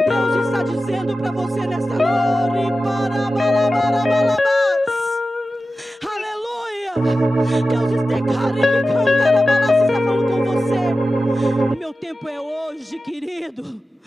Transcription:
<<
  \new Staff \with { instrumentName = "Electric slide guitar" } { \time 12/8 \key bes \minor \tempo 4. = 56 bes'4 r2 f''2~ f''16 ees''8 f''16~ | f''16 ees''8 des''8. bes'2 r2 r8 | r8 des''16 ees''16 des''16 ees''16 des''16 ees''16 bes'1 | }
  \new Staff \with { instrumentName = "Tonewheel organ" } { \time 12/8 \key bes \minor <bes, des' aes' c''>1. | <bes, des' aes' c''>4 r2. r8 <b, dis' a' des''>4. | <bes, des' aes' c''>1. | }
>>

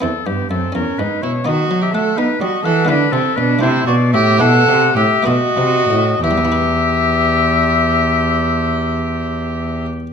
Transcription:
<<
  \new Staff \with { instrumentName = "Oboe" } { \time 6/8 \key e \minor \tempo 4. = 74 a'8 g'8 a'8 ais'8 b'8 cis''8 | dis''8. e''16 fis''8 b'8 dis''8 fis''8 | b'8 a'8 b'8 c''8 d''8 e''8 | fis''4 e''8 dis''4. |
e''2.~ | e''2. | }
  \new Staff \with { instrumentName = "Violin" } { \time 6/8 \key e \minor c'8 b8 c'8 cis'8 dis'8 e'8 | fis'8. g'16 a'8 dis'8 fis'8 a'8 | d'8 c'8 d'8 e'8 fis'8 g'8 | a'4 g'8 fis'4. |
g'2.~ | g'2. | }
  \new Staff \with { instrumentName = "Harpsichord" } { \clef bass \time 6/8 \key e \minor << { <b e'>4. cis'4. | <b dis'>2. | <gis b e'>4. <a e'>4. | <b e'>4. <a b fis'>4. |
<e g b e' b'>2.~ | <e g b e' b'>2. | } \\ { e,8 g,8 fis,8 e,8 gis,8 b,8 | dis8 fis8 a8 b8 g8 e8 | d8 c8 b,8 c8 b,8 a,8 | b,8 c8 a,8 b,8 c8 a,8 |
r2. | r2. | } >> }
  \new Staff \with { instrumentName = "Cello" } { \clef bass \time 6/8 \key e \minor e,8 g,8 fis,8 e,8 gis,8 b,8 | dis8 fis8 a8 b8 g8 e8 | d8 c8 b,8 c8 b,8 a,8 | b,8 c8 a,8 b,8 c8 a,8 |
e,2.~ | e,2. | }
>>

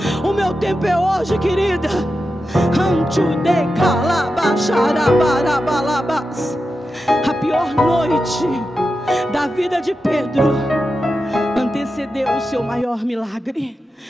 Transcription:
<<
  \new Staff \with { instrumentName = "Upright piano" } { \time 4/4 \key b \major \tempo 4 = 94 << { r1 | r1 | r2. \tuplet 3/2 { r4 fis''8 } | r1 |
r1 | } \\ { <dis g ais dis'>2 r2 | <eis gis b eis'>8 <cis cis'>8 <dis dis'>8 <eis eis'>8 <fis ais cis' fis'>4 <gis gis'>8 <ais ais'>8 | <b dis' fis' b'>2. <gis' dis'' gis''>4 | <b' dis'' fis'' b''>8 <ais' dis'' ais''>4 <gis' gis''>8 <fis' b' dis'' fis''>4. <dis' dis''>8 |
<cis' e' gis' cis''>8 <dis' dis''>8 <e' e''>8 <gis' e'' gis''>4. <gis' e'' gis''>4 | } >> }
  \new Staff \with { instrumentName = "Upright piano" } { \clef bass \time 4/4 \key b \major <dis,, dis,>4 <g cis' dis'>4 <dis,, dis,>4 <gis b dis'>4 | <eis,, eis,>4 <eis b cis'>4 <fis,, fis,>4 <fis ais cis'>4 | <b,, b,>4 <b cis' dis'>4 <b cis' dis'>4 <b cis' dis'>4 | <b,, b,>8 fis8 b,8 fis2 b,8 |
<cis, cis>8 gis8 cis8 gis2 cis8 | }
>>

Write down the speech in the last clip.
O meu tempo é hoje, querida. A pior noite da vida de Pedro antecedeu o seu maior milagre.